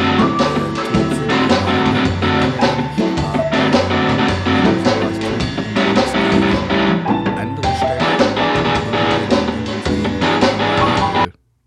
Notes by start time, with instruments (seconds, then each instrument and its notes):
Already playing: fingered electric bass F#2, honky-tonk piano A5
0.00 overdriven electric guitar D3 A3 C4 F#4
0.17 honky-tonk piano F#3 A3 C4 E4 C#6, kick, snare, ride
0.22 honky-tonk piano D6
0.38 fingered electric bass D2, snare, ride
0.56 muted overdriven electric guitar stroke
0.75 honky-tonk piano E6, snare, ride
0.93 fingered electric bass D2, honky-tonk piano F#3 A3 C4 E4, kick, snare, ride
1.11 muted overdriven electric guitar stroke
1.29 overdriven electric guitar D3 A3 C4 F#4, honky-tonk piano C6, snare, ride
1.49 fingered electric bass F#2, muted overdriven electric guitar stroke, snare, ride
1.67 overdriven electric guitar D3 A3 C4 F#4
1.86 fingered electric bass A2, kick, snare, ride
1.95 overdriven electric guitar D3 A3 C4 F#4
2.04 fingered electric bass F#2, muted overdriven electric guitar stroke, kick, ride
2.22 overdriven electric guitar D3 A3 C4 F#4
2.41 kick, snare, ride
2.58 fingered electric bass D2, honky-tonk piano G#5, snare, ride
2.63 honky-tonk piano A5
2.79 muted overdriven electric guitar stroke
2.97 honky-tonk piano F#3 A3 C4 E4, snare, ride
3.17 fingered electric bass D2, honky-tonk piano A5, kick, ride
3.34 muted overdriven electric guitar stroke
3.38 honky-tonk piano E5
3.52 overdriven electric guitar D3 A3 C4 F#4, snare, ride
3.58 honky-tonk piano D5
3.72 fingered electric bass F#2, honky-tonk piano C5, muted overdriven electric guitar stroke, snare, ride
3.90 overdriven electric guitar D3 A3 C4 F#4, honky-tonk piano D5
4.08 fingered electric bass A2, kick, snare, ride
4.18 overdriven electric guitar D3 A3 C4 F#4
4.28 fingered electric bass F#2, muted overdriven electric guitar stroke, kick, snare, ride
4.46 overdriven electric guitar D3 A3 C4 F#4
4.63 honky-tonk piano F#3 A3 C4 E4, kick, snare, ride
4.83 fingered electric bass G#1, snare, ride
5.02 muted overdriven electric guitar stroke
5.21 snare, ride
5.40 fingered electric bass A1, kick, ride
5.58 muted overdriven electric guitar stroke
5.76 overdriven electric guitar A2 G3 C#4 E4, snare, ride
5.95 fingered electric bass C#2, muted overdriven electric guitar stroke, snare, ride
6.14 overdriven electric guitar A2 G3 C#4 E4
6.32 fingered electric bass E2, honky-tonk piano G3 B3 C#4 E4, kick, snare, ride
6.42 overdriven electric guitar A2 G3 C#4 E4
6.51 fingered electric bass C#2, muted overdriven electric guitar stroke, kick, snare
6.70 overdriven electric guitar A2 G3 C#4 E4
6.89 high tom
7.05 fingered electric bass A1, honky-tonk piano G3 B3 C#4 E4 G#5, mid tom
7.10 honky-tonk piano A5
7.26 muted overdriven electric guitar stroke, mid tom
7.63 fingered electric bass E1, honky-tonk piano G5, kick, snare, ride
7.82 honky-tonk piano E5, muted overdriven electric guitar stroke
8.00 overdriven electric guitar E3 B3 D4 G#4, honky-tonk piano D5, snare, ride
8.18 fingered electric bass G#1, honky-tonk piano G#3 B3 D4 F#4 C5, muted overdriven electric guitar stroke, snare, ride
8.37 overdriven electric guitar E3 B3 D4 G#4, honky-tonk piano D5
8.55 fingered electric bass B1, kick, snare, ride
8.65 overdriven electric guitar E3 B3 D4 G#4
8.74 fingered electric bass G#1, muted overdriven electric guitar stroke, kick, ride
8.93 overdriven electric guitar E3 B3 D4 G#4
9.11 kick, snare, ride
9.29 fingered electric bass E1, honky-tonk piano G#3 B3 D4 F#4, snare, ride
9.48 muted overdriven electric guitar stroke
9.66 snare, ride
9.85 fingered electric bass E1, honky-tonk piano G#3 B3 D4 F#4, kick, ride
10.05 muted overdriven electric guitar stroke
10.21 overdriven electric guitar E3 B3 D4 G#4, snare, ride
10.41 fingered electric bass G#1, muted overdriven electric guitar stroke, snare, ride
10.60 overdriven electric guitar E3 B3 D4 G#4
10.76 fingered electric bass B1, honky-tonk piano G#5 C6, kick, snare, ride
10.81 honky-tonk piano C#6
10.86 overdriven electric guitar E3 B3 D4 G#4
10.97 fingered electric bass G#1, honky-tonk piano G5 B5, muted overdriven electric guitar stroke, kick, snare, ride
11.15 overdriven electric guitar E3 B3 D4 G#4, honky-tonk piano A#5
11.19 honky-tonk piano B5